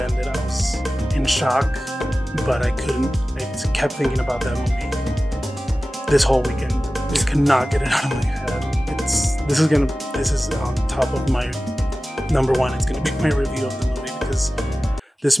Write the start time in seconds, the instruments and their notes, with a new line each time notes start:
Already playing: analog synth bass G1, analog synth pad C3 G3 C4, kora C4 D#4 C5
0.03 pan flute G5
0.09 pan flute F5, kick, closed hi-hat, cabasa
0.23 kora C4, closed hi-hat, cabasa
0.34 analog synth bass C2, pan flute D#5, cross-stick, mid tom, open hi-hat, low bongo, muted conga, low conga, cabasa
0.48 kora G4, closed hi-hat, cabasa
0.59 pan flute F5, kick, closed hi-hat, muted conga, high conga, low conga, cabasa
0.74 analog synth bass C2, felt piano D#4 A#4 C5, kora C5, closed hi-hat, low bongo, cabasa
0.85 pan flute D#5, cross-stick, open hi-hat, muted conga, high conga, low conga, cabasa
0.99 kora D#4, closed hi-hat, mid tom, low bongo, high conga, cabasa
1.10 felt piano D#4 A#4 C5, kick, closed hi-hat, cabasa
1.24 analog synth bass C2, kora C4, closed hi-hat, low bongo, muted conga, cabasa
1.36 pan flute C5, mid tom, open hi-hat, high bongo, high conga, cabasa
1.50 kora G4, open hi-hat, muted conga, cabasa
1.61 analog synth bass C2, analog synth pad F3, kick, closed hi-hat, low bongo, cabasa
1.75 kora C4, closed hi-hat, high bongo, muted conga, cabasa
1.87 kora C4, open hi-hat, cabasa
2.00 analog synth bass G1, felt piano D#4 A#4 C5, cross-stick, closed hi-hat, high bongo, muted conga, high conga, cabasa
2.12 kora D#4, kick, closed hi-hat, cabasa
2.27 closed hi-hat, cabasa
2.38 analog synth bass C2, felt piano D#4 A#4 C5, kora G4, cross-stick, mid tom, open hi-hat, muted conga, high conga, low conga, cabasa
2.52 closed hi-hat, cabasa
2.63 kora C4, felt piano D#4 A#4 C5, kick, closed hi-hat, muted conga, high conga, cabasa
2.77 analog synth bass C2, closed hi-hat, high bongo, cabasa
2.89 kora C4, cross-stick, open hi-hat, muted conga, cabasa
3.02 felt piano D#4 A#4 C5, closed hi-hat, low conga, cabasa
3.13 kora D#4, kick, open hi-hat, high conga, low conga, cabasa
3.28 analog synth bass C2, closed hi-hat, muted conga, cabasa
3.39 kora G3, pan flute D#5, mid tom, open hi-hat, low bongo, cabasa
3.54 muted conga, high conga, cabasa
3.64 analog synth bass C2, analog synth pad G#3 A#3 C#4, kora C4, kick, closed hi-hat, low bongo, cabasa
3.78 closed hi-hat, high bongo, muted conga, cabasa
3.90 kora D#4, pan flute G5, open hi-hat, cabasa
4.04 analog synth bass G1, kora C5, cross-stick, closed hi-hat, high bongo, muted conga, high conga, cabasa
4.16 pan flute F5, kick, closed hi-hat, cabasa
4.29 kora C4, closed hi-hat, cabasa
4.41 analog synth bass C2, pan flute D#5, cross-stick, mid tom, open hi-hat, low bongo, muted conga, low conga, cabasa
4.55 kora G4, closed hi-hat, cabasa
4.66 pan flute F5, kick, closed hi-hat, muted conga, high conga, low conga, cabasa
4.80 analog synth bass C2, felt piano C#4 G#4 A#4, kora C5, closed hi-hat, low bongo, cabasa
4.92 pan flute D#5, cross-stick, open hi-hat, muted conga, high conga, low conga, cabasa
5.06 kora D#4, closed hi-hat, mid tom, low bongo, high conga, cabasa
5.17 felt piano C#4 G#4 A#4, kick, closed hi-hat, cabasa
5.31 analog synth bass C2, kora C4, closed hi-hat, low bongo, muted conga, cabasa
5.43 pan flute C#5, mid tom, open hi-hat, high bongo, high conga, cabasa
5.57 kora G4, open hi-hat, muted conga, cabasa
5.68 analog synth bass C2, analog synth pad C#5, kick, closed hi-hat, low bongo, cabasa
5.81 kora C4, closed hi-hat, high bongo, muted conga, cabasa
5.94 kora C4, open hi-hat, cabasa
6.07 analog synth bass G1, felt piano C#4 G#4 A#4, cross-stick, closed hi-hat, high bongo, muted conga, high conga, cabasa
6.19 kora D#4, kick, closed hi-hat, cabasa
6.33 closed hi-hat, cabasa
6.44 analog synth bass C2, felt piano C#4 G#4 A#4, kora G4, cross-stick, mid tom, open hi-hat, low bongo, muted conga, high conga, low conga, cabasa
6.59 closed hi-hat, cabasa
6.70 kora C4, felt piano C#4 G#4 A#4, kick, closed hi-hat, muted conga, high conga, cabasa
6.84 analog synth bass G1, closed hi-hat, high bongo, cabasa
6.95 kora C4, cross-stick, open hi-hat, muted conga, cabasa
7.09 felt piano C#4 G#4 A#4, closed hi-hat, low conga, cabasa
7.21 kora D#4, kick, open hi-hat, high conga, low conga, cabasa
7.35 analog synth bass C2, closed hi-hat, muted conga, cabasa
7.46 kora G3, pan flute F5, mid tom, open hi-hat, low bongo, cabasa
7.60 muted conga, high conga, cabasa
7.71 analog synth bass C2, kora C4, analog synth pad D#4, kick, closed hi-hat, low bongo, cabasa
7.86 closed hi-hat, high bongo, muted conga, cabasa
7.97 kora D#4, pan flute G#5, open hi-hat, cabasa
8.11 analog synth bass G1, kora C5, cross-stick, closed hi-hat, high bongo, muted conga, high conga, cabasa
8.22 pan flute G5, kick, closed hi-hat, cabasa
8.36 kora C4, closed hi-hat, cabasa
8.48 analog synth bass C2, pan flute F5, cross-stick, mid tom, open hi-hat, low bongo, muted conga, low conga, cabasa
8.62 kora G4, closed hi-hat, cabasa
8.73 pan flute G5, kick, closed hi-hat, muted conga, high conga, low conga, cabasa
8.87 analog synth bass C2, felt piano D#4 F4 C5, kora C5, closed hi-hat, low bongo, cabasa
8.99 pan flute F5, cross-stick, open hi-hat, muted conga, high conga, low conga, cabasa
9.12 kora D#4, closed hi-hat, mid tom, low bongo, high conga, cabasa
9.24 felt piano D#4 F4 C5, kick, closed hi-hat, cabasa
9.38 analog synth bass C2, kora C4, closed hi-hat, low bongo, muted conga, cabasa
9.50 pan flute D#5, mid tom, open hi-hat, high bongo, high conga, cabasa
9.63 kora G4, open hi-hat, muted conga, cabasa
9.75 analog synth bass C2, kick, closed hi-hat, low bongo, cabasa
9.89 kora C4, closed hi-hat, high bongo, muted conga, cabasa
10.00 kora C4, open hi-hat, cabasa
10.14 analog synth bass G1, felt piano D#4 F4 C5, cross-stick, closed hi-hat, high bongo, muted conga, high conga, cabasa
10.26 kora D#4, kick, closed hi-hat, cabasa
10.40 closed hi-hat, cabasa
10.51 analog synth bass C2, felt piano D#4 F4 C5, kora G4, cross-stick, mid tom, open hi-hat, muted conga, high conga, low conga, cabasa
10.65 closed hi-hat, cabasa
10.76 kora C4, felt piano D#4 F4 C5, kick, closed hi-hat, muted conga, high conga, cabasa
10.90 analog synth bass C2, closed hi-hat, high bongo, cabasa
11.02 kora C4, cross-stick, open hi-hat, muted conga, cabasa
11.16 felt piano D#4 F4 C5, closed hi-hat, low conga, cabasa
11.28 kora D#4, kick, open hi-hat, high conga, low conga, cabasa
11.41 analog synth bass C2, closed hi-hat, muted conga, cabasa
11.53 kora G3, pan flute D#5, mid tom, open hi-hat, low bongo, cabasa
11.67 muted conga, high conga, cabasa
11.78 analog synth bass C2, analog synth pad D#3 A#3 F4, kora C4, kick, closed hi-hat, low bongo, cabasa
11.92 closed hi-hat, high bongo, muted conga, cabasa
12.03 kora D#4, pan flute G5, open hi-hat, cabasa
12.18 analog synth bass G1, kora C5, cross-stick, closed hi-hat, high bongo, muted conga, high conga, cabasa
12.29 pan flute F5, kick, closed hi-hat, cabasa
12.43 kora C4, closed hi-hat, cabasa
12.54 analog synth bass C2, pan flute D#5, cross-stick, mid tom, open hi-hat, low bongo, muted conga, low conga, cabasa
12.68 kora G4, closed hi-hat, cabasa
12.80 kick, closed hi-hat, muted conga, high conga, low conga, cabasa
12.93 analog synth bass C2, felt piano D#4 G4 C#5, kora C5, closed hi-hat, low bongo, cabasa
13.05 cross-stick, open hi-hat, muted conga, high conga, low conga, cabasa
13.19 kora D#4, closed hi-hat, mid tom, low bongo, high conga, cabasa
13.31 felt piano D#4 G4 C#5, kick, closed hi-hat, cabasa
13.45 analog synth bass C2, kora C4, closed hi-hat, low bongo, muted conga, cabasa
13.57 mid tom, open hi-hat, high bongo, high conga, cabasa
13.70 kora G4, open hi-hat, muted conga, cabasa
13.82 analog synth bass C2, kick, closed hi-hat, low bongo, cabasa
13.96 kora C4, closed hi-hat, high bongo, muted conga, cabasa
14.07 kora C4, open hi-hat, cabasa
14.21 analog synth bass G1, felt piano D#4 G4 C#5, cross-stick, closed hi-hat, high bongo, muted conga, high conga, cabasa
14.33 kora D#4, kick, closed hi-hat, cabasa
14.47 closed hi-hat, cabasa
14.57 analog synth bass C2, felt piano D#4 G4 C#5, kora G4, cross-stick, mid tom, open hi-hat, low bongo, muted conga, high conga, low conga, cabasa
14.72 closed hi-hat, cabasa
14.84 kora C4, felt piano D#4 G4 C#5, kick, closed hi-hat, muted conga, high conga, cabasa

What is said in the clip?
ended, I was in shock, but I couldn't. I kept thinking about that movie this whole weekend. I cannot get it out of my head. It's this is gonna this is on top of my number one. It's gonna be my review of the movie because this